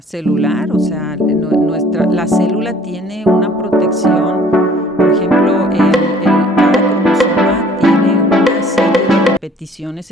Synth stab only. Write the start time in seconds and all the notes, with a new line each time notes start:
0.25 F#3 A3 D4 F#4
0.73 F#3 A3 D4 F#4
1.20 F#3 A3 D4 F#4
1.51 F#3 A3 D4 F#4
2.00 F#3 A3 D4 F#4
2.31 F#3 A3 D4 F#4
3.26 F#3 A3 D4 F#4
3.72 F#3 A3 D4 F#4
4.04 F#3 A3 D4 F#4
4.53 F#3 A3 D4 F#4
4.99 F#3 A3 D4 F#4
5.31 G3 B3 D4 E4
5.79 G3 B3 D4 E4
6.26 G3 B3 D4 E4
6.57 G3 B3 D4 E4
7.05 G3 B3 D4 E4
7.37 G3 B3 D4 E4
7.83 G3 A3 C#4 E4
8.31 G3 A3 C#4 E4
8.78 G3 A3 C#4 E4
9.09 G3 A3 C#4 E4